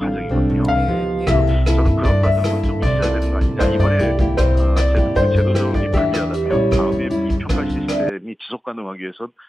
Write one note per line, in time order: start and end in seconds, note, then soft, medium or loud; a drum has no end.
0.00 0.25 A1 medium
0.00 0.47 A2 soft
0.00 0.10 G3 soft
0.00 0.10 C4 medium
0.00 0.11 D4 medium
0.00 0.31 A4 soft
0.00 0.67 F5 medium
0.29 0.48 C2 medium
0.29 0.85 G3 medium
0.29 0.86 C4 medium
0.29 0.86 D4 medium
0.49 0.67 C2 medium
0.49 0.87 A2 soft
0.68 0.86 C2 medium
0.68 1.29 F5 medium
0.88 1.24 F3 soft
0.88 1.24 B3 medium
0.88 1.25 D#4 medium
0.88 1.43 G4 soft
1.27 1.82 C2 loud
1.27 2.03 C3 medium
1.27 1.53 A#3 medium
1.27 1.53 E4 medium
1.27 1.53 A4 medium
1.27 2.07 E5 medium
1.27 kick medium
1.27 cross-stick medium
1.27 closed hi-hat soft
1.47 closed hi-hat soft
1.66 2.19 A#3 soft
1.66 2.19 E4 medium
1.66 2.19 A4 medium
1.66 cross-stick medium
1.66 closed hi-hat soft
1.85 2.03 G2 medium
1.85 kick soft
1.85 closed hi-hat soft
2.04 2.23 G2 medium
2.04 2.81 G2 medium
2.04 2.24 D5 medium
2.04 kick medium
2.04 closed hi-hat soft
2.23 2.79 G2 medium
2.23 2.84 E5 medium
2.23 closed hi-hat soft
2.44 2.83 A#3 soft
2.44 2.83 E4 medium
2.44 2.83 A4 medium
2.44 cross-stick soft
2.44 closed hi-hat soft
2.64 kick medium
2.64 closed hi-hat soft
2.82 3.37 C2 loud
2.82 3.59 C3 medium
2.82 3.63 D5 medium
2.82 kick medium
2.82 closed hi-hat soft
3.02 3.58 A#3 medium
3.02 3.58 E4 soft
3.02 3.59 A4 medium
3.02 cross-stick medium
3.02 closed hi-hat soft
3.22 closed hi-hat soft
3.41 3.59 G2 medium
3.41 kick medium
3.41 closed hi-hat soft
3.59 3.78 G2 medium
3.59 3.98 G2 medium
3.59 3.87 A#3 medium
3.59 3.87 E4 medium
3.59 3.87 A4 medium
3.59 3.80 C5 medium
3.59 kick medium
3.59 cross-stick soft
3.59 closed hi-hat soft
3.79 3.98 G2 medium
3.79 4.16 D5 medium
3.79 closed hi-hat soft
3.99 4.35 C2 medium
3.99 4.16 A#3 medium
3.99 4.16 E4 medium
3.99 4.17 G4 medium
3.99 closed hi-hat soft
4.19 4.36 A#3 medium
4.19 4.36 E4 medium
4.19 4.36 G4 medium
4.19 kick medium
4.19 closed hi-hat soft
4.37 4.93 C2 medium
4.37 5.15 C3 medium
4.37 4.94 A#3 soft
4.37 4.94 E4 medium
4.37 4.95 G4 medium
4.37 4.78 C5 medium
4.37 kick medium
4.37 cross-stick soft
4.37 closed hi-hat soft
4.57 closed hi-hat soft
4.76 5.17 D5 medium
4.76 cross-stick medium
4.76 closed hi-hat soft
4.96 5.15 G2 medium
4.96 5.52 A#3 medium
4.96 5.52 E4 medium
4.96 5.52 G4 medium
4.96 kick medium
4.96 closed hi-hat soft
5.15 5.92 G2 soft
5.15 5.34 G2 medium
5.15 5.75 A4 soft
5.15 5.71 C5 medium
5.15 kick soft
5.15 closed hi-hat soft
5.34 5.89 G2 medium
5.34 closed hi-hat soft
5.54 5.79 A#3 medium
5.54 5.80 E4 soft
5.54 5.80 G4 medium
5.54 cross-stick medium
5.54 closed hi-hat soft
5.74 5.95 D5 medium
5.74 kick soft
5.74 closed hi-hat soft
5.92 6.48 E2 medium
5.92 6.52 E3 soft
5.92 6.32 A#3 soft
5.92 6.32 D4 soft
5.92 6.33 G4 medium
5.92 6.47 E5 medium
5.92 kick medium
5.92 closed hi-hat soft
6.14 cross-stick medium
6.14 closed hi-hat soft
6.33 6.87 G4 medium
6.33 closed hi-hat soft
6.46 6.53 D5 medium
6.50 6.70 A#2 medium
6.50 7.07 G3 medium
6.50 7.08 C#4 soft
6.50 7.08 E4 medium
6.50 7.25 C#5 medium
6.50 closed hi-hat soft
6.71 6.90 A1 medium
6.71 7.47 A2 medium
6.71 kick medium
6.71 cross-stick soft
6.71 closed hi-hat soft
6.92 7.46 E2 medium
6.92 closed hi-hat soft
7.10 7.36 G3 medium
7.10 7.36 C#4 medium
7.10 7.36 E4 medium
7.10 closed hi-hat soft
7.30 kick soft
7.30 closed hi-hat soft
7.49 7.59 D2 medium
7.49 8.10 D3 medium
7.49 8.05 G3 soft
7.49 8.05 C4 soft
7.49 8.05 F4 medium
7.49 kick medium
7.49 cross-stick soft
7.49 closed hi-hat soft
7.69 8.10 D2 medium
7.69 closed hi-hat soft
7.88 8.10 D5 soft
7.88 8.10 E5 medium
7.88 cross-stick medium
7.88 closed hi-hat soft